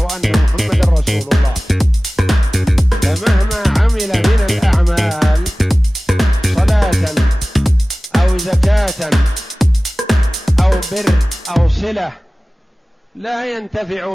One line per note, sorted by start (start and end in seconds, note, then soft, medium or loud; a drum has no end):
0.10 open hi-hat loud
0.10 shaker medium
0.23 0.31 G#2 loud
0.23 closed hi-hat soft
0.23 shaker soft
0.34 kick loud
0.34 snare loud
0.34 closed hi-hat medium
0.34 shaker soft
0.48 closed hi-hat soft
0.48 shaker soft
0.58 0.69 G#2 loud
0.58 open hi-hat loud
0.58 shaker medium
0.72 0.80 G#2 loud
0.72 kick medium
0.72 closed hi-hat soft
0.72 shaker soft
0.83 kick loud
0.83 closed hi-hat medium
0.83 shaker soft
0.96 closed hi-hat soft
0.96 shaker soft
1.07 1.18 G#2 medium
1.07 open hi-hat loud
1.07 shaker medium
1.21 closed hi-hat soft
1.21 shaker soft
1.31 kick loud
1.31 snare loud
1.31 closed hi-hat medium
1.31 shaker soft
1.45 closed hi-hat soft
1.45 shaker soft
1.56 muted slap bass stroke soft
1.56 open hi-hat loud
1.56 shaker medium
1.70 1.78 F#2 loud
1.70 closed hi-hat soft
1.70 shaker soft
1.80 kick loud
1.80 closed hi-hat medium
1.80 shaker soft
1.94 closed hi-hat soft
1.94 shaker soft
2.05 open hi-hat loud
2.05 shaker medium
2.19 2.27 F#2 loud
2.19 cross-stick medium
2.19 closed hi-hat soft
2.19 shaker soft
2.29 kick loud
2.29 snare loud
2.29 closed hi-hat medium
2.29 shaker soft
2.43 closed hi-hat soft
2.43 shaker soft
2.54 2.64 F#2 loud
2.54 open hi-hat loud
2.54 shaker medium
2.67 2.75 F#2 medium
2.67 kick medium
2.67 closed hi-hat soft
2.67 shaker soft
2.78 kick loud
2.78 closed hi-hat medium
2.78 shaker soft
2.92 muted slap bass stroke soft
2.92 cross-stick medium
2.92 snare soft
2.92 closed hi-hat soft
2.92 shaker soft
3.02 3.13 F#2 medium
3.02 open hi-hat loud
3.02 shaker medium
3.16 open hi-hat medium
3.16 shaker soft
3.26 kick loud
3.26 snare loud
3.26 closed hi-hat medium
3.26 shaker soft
3.40 closed hi-hat soft
3.40 shaker soft
3.51 muted slap bass stroke soft
3.51 open hi-hat loud
3.51 shaker medium
3.65 3.73 C#2 loud
3.65 closed hi-hat soft
3.65 shaker soft
3.75 kick loud
3.75 closed hi-hat medium
3.75 shaker soft
3.89 closed hi-hat soft
3.89 shaker soft
4.00 open hi-hat loud
4.00 shaker medium
4.14 4.22 G#2 loud
4.14 closed hi-hat soft
4.14 shaker soft
4.24 kick loud
4.24 snare loud
4.24 closed hi-hat medium
4.24 shaker soft
4.38 closed hi-hat soft
4.38 shaker soft
4.49 4.59 G#2 loud
4.49 open hi-hat loud
4.49 shaker medium
4.62 4.71 G#2 medium
4.62 kick medium
4.62 closed hi-hat soft
4.62 shaker soft
4.73 kick loud
4.73 closed hi-hat medium
4.73 shaker soft
4.87 closed hi-hat soft
4.87 shaker soft
4.97 5.08 G#2 medium
4.97 open hi-hat loud
4.97 shaker medium
5.11 closed hi-hat soft
5.11 shaker soft
5.22 kick loud
5.22 snare loud
5.22 closed hi-hat medium
5.22 shaker soft
5.35 closed hi-hat soft
5.35 shaker soft
5.46 muted slap bass stroke soft
5.46 open hi-hat loud
5.46 shaker medium
5.60 5.68 F#2 loud
5.60 closed hi-hat soft
5.60 shaker soft
5.71 kick loud
5.71 closed hi-hat medium
5.71 shaker soft
5.84 closed hi-hat soft
5.84 shaker soft
5.95 open hi-hat loud
5.95 shaker medium
6.09 6.17 F#2 loud
6.09 cross-stick medium
6.09 closed hi-hat soft
6.09 shaker soft
6.19 kick loud
6.19 snare loud
6.19 closed hi-hat loud
6.19 shaker soft
6.33 closed hi-hat soft
6.33 shaker soft
6.44 6.54 F#2 loud
6.44 open hi-hat loud
6.44 shaker medium
6.57 6.66 F#2 medium
6.57 kick medium
6.57 closed hi-hat soft
6.57 shaker soft
6.68 kick loud
6.68 closed hi-hat loud
6.68 shaker soft
6.82 muted slap bass stroke soft
6.82 cross-stick medium
6.82 snare soft
6.82 closed hi-hat soft
6.82 shaker soft
6.92 7.03 F#2 medium
6.92 open hi-hat loud
6.92 shaker medium
7.07 open hi-hat medium
7.07 shaker soft
7.17 kick loud
7.17 snare loud
7.17 closed hi-hat medium
7.17 shaker soft
7.31 closed hi-hat soft
7.31 shaker soft
7.41 muted slap bass stroke soft
7.41 open hi-hat loud
7.41 shaker medium
7.55 7.63 C#2 loud
7.55 closed hi-hat soft
7.55 shaker soft
7.66 kick loud
7.66 closed hi-hat loud
7.66 shaker soft
7.80 closed hi-hat soft
7.80 shaker soft
7.90 open hi-hat loud
7.90 shaker medium
8.04 closed hi-hat soft
8.04 shaker soft
8.15 kick loud
8.15 snare loud
8.15 closed hi-hat loud
8.15 shaker medium
8.28 closed hi-hat soft
8.28 shaker soft
8.39 open hi-hat loud
8.39 shaker medium
8.53 kick medium
8.53 closed hi-hat soft
8.53 shaker soft
8.63 kick loud
8.63 closed hi-hat loud
8.63 shaker soft
8.77 closed hi-hat soft
8.77 shaker soft
8.88 open hi-hat loud
8.88 shaker medium
9.02 closed hi-hat soft
9.02 shaker soft
9.12 kick loud
9.12 snare loud
9.12 closed hi-hat medium
9.12 shaker soft
9.26 closed hi-hat soft
9.26 shaker soft
9.37 open hi-hat loud
9.37 shaker medium
9.50 closed hi-hat soft
9.50 shaker soft
9.61 kick loud
9.61 closed hi-hat loud
9.61 shaker soft
9.75 closed hi-hat soft
9.75 shaker soft
9.85 open hi-hat loud
9.85 shaker medium
9.99 cross-stick medium
9.99 closed hi-hat soft
9.99 shaker soft
10.09 kick loud
10.09 snare loud
10.09 closed hi-hat loud
10.09 shaker soft
10.23 closed hi-hat soft
10.23 shaker soft
10.34 open hi-hat loud
10.34 shaker medium
10.48 kick medium
10.48 closed hi-hat soft
10.48 shaker soft
10.58 kick loud
10.58 closed hi-hat loud
10.58 shaker soft
10.72 cross-stick medium
10.72 snare soft
10.72 closed hi-hat soft
10.72 shaker soft
10.83 open hi-hat loud
10.83 shaker medium
10.96 open hi-hat medium
10.96 shaker soft
11.07 kick loud
11.07 snare loud
11.07 closed hi-hat loud
11.07 shaker soft
11.21 closed hi-hat soft
11.21 shaker soft
11.32 open hi-hat loud
11.32 shaker medium
11.45 closed hi-hat soft
11.45 shaker soft
11.56 kick loud
11.56 floor tom loud